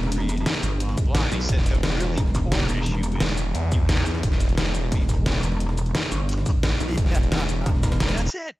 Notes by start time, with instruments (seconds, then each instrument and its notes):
Already playing: wobble bass E1
0.03 snare
0.12 closed hi-hat
0.20 snare
0.29 closed hi-hat, shaker
0.38 closed hi-hat
0.46 snare, closed hi-hat
0.55 closed hi-hat
0.63 wobble bass G1, closed hi-hat, shaker
0.80 closed hi-hat
0.89 snare
0.97 kick, closed hi-hat, shaker
1.15 snare, closed hi-hat, open hi-hat
1.32 detuned saw bass B1, snare, closed hi-hat, open hi-hat, shaker
1.40 snare
1.49 detuned saw bass E1, kick, closed hi-hat
1.57 snare
1.66 snare, closed hi-hat, shaker
1.75 closed hi-hat
1.83 detuned saw bass E1, snare, closed hi-hat
1.92 closed hi-hat
2.00 closed hi-hat, shaker
2.17 wobble bass E1, kick, closed hi-hat
2.26 snare
2.35 kick, snare, closed hi-hat, shaker
2.52 snare, closed hi-hat
2.69 wobble bass E1, closed hi-hat, open hi-hat, shaker
2.78 snare
2.86 closed hi-hat
2.95 snare
3.03 closed hi-hat, shaker
3.12 closed hi-hat
3.20 detuned saw bass E1, snare, closed hi-hat
3.29 closed hi-hat
3.38 closed hi-hat, shaker
3.55 detuned saw bass E2, closed hi-hat
3.72 kick, closed hi-hat, shaker
3.89 snare, closed hi-hat, open hi-hat
3.98 closed hi-hat
4.06 snare, closed hi-hat, open hi-hat, shaker
4.15 snare
4.23 detuned saw bass E1, kick, closed hi-hat
4.32 snare
4.40 snare, closed hi-hat, shaker
4.49 closed hi-hat
4.58 detuned saw bass E1, snare, closed hi-hat
4.66 closed hi-hat
4.75 closed hi-hat, shaker
4.92 wobble bass E1, kick, closed hi-hat
5.00 snare
5.09 kick, snare, closed hi-hat, shaker
5.26 snare, closed hi-hat
5.43 wobble bass E1, closed hi-hat, open hi-hat, shaker
5.52 snare
5.60 closed hi-hat
5.69 snare
5.78 closed hi-hat, shaker
5.86 closed hi-hat
5.95 snare, closed hi-hat
6.03 closed hi-hat
6.12 wobble bass G1, closed hi-hat, shaker
6.29 closed hi-hat
6.38 snare
6.46 kick, closed hi-hat, shaker
6.63 snare, closed hi-hat, open hi-hat
6.80 detuned saw bass B1, snare, closed hi-hat, open hi-hat, shaker
6.89 snare
6.97 detuned saw bass E1, kick, closed hi-hat
7.06 snare
7.15 snare, closed hi-hat, shaker
7.23 closed hi-hat
7.32 detuned saw bass E1, snare, closed hi-hat
7.40 closed hi-hat
7.49 closed hi-hat, shaker
7.66 wobble bass E1, kick, closed hi-hat
7.75 snare
7.83 kick, snare, closed hi-hat, shaker
7.92 snare, closed hi-hat
8.00 snare, closed hi-hat
8.09 snare, closed hi-hat
8.18 wobble bass E1, closed hi-hat, open hi-hat, shaker
8.26 snare